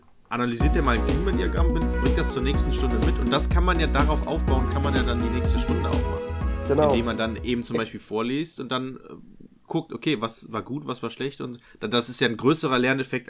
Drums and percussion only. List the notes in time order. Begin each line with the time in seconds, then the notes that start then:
0.60 kick, closed hi-hat
0.72 closed hi-hat, high conga
0.85 closed hi-hat
0.97 closed hi-hat
1.09 kick, snare, closed hi-hat
1.21 closed hi-hat
1.33 kick, closed hi-hat, high conga
1.45 closed hi-hat
1.57 kick, closed hi-hat
1.69 closed hi-hat, high conga
1.81 closed hi-hat, high conga
1.94 closed hi-hat
2.06 kick, snare, closed hi-hat
2.18 closed hi-hat
2.30 closed hi-hat
2.42 closed hi-hat
2.54 kick, closed hi-hat
2.66 closed hi-hat
2.78 snare, closed hi-hat
2.90 closed hi-hat
3.02 kick, snare, closed hi-hat
3.14 closed hi-hat
3.27 closed hi-hat, high conga
3.39 closed hi-hat
3.51 kick, closed hi-hat
3.63 closed hi-hat
3.75 closed hi-hat
3.87 closed hi-hat
3.99 kick, snare, closed hi-hat
4.11 closed hi-hat
4.23 closed hi-hat
4.35 closed hi-hat
4.47 kick, closed hi-hat
4.60 closed hi-hat, high conga
4.72 closed hi-hat
4.84 closed hi-hat
4.96 kick, snare, closed hi-hat
5.08 closed hi-hat
5.20 kick, closed hi-hat, high conga
5.32 closed hi-hat
5.44 kick, closed hi-hat
5.56 closed hi-hat, high conga
5.68 closed hi-hat, high conga
5.81 closed hi-hat
5.93 kick, snare, closed hi-hat
6.05 closed hi-hat
6.17 closed hi-hat
6.29 closed hi-hat
6.41 kick, closed hi-hat
6.53 closed hi-hat
6.65 snare, closed hi-hat
6.78 closed hi-hat
6.89 kick, snare, closed hi-hat
7.02 closed hi-hat
7.14 closed hi-hat, high conga
7.26 closed hi-hat
7.38 kick, closed hi-hat
7.50 closed hi-hat
7.62 closed hi-hat
7.74 closed hi-hat
7.86 kick, snare, closed hi-hat
7.98 closed hi-hat
8.10 closed hi-hat
8.22 closed hi-hat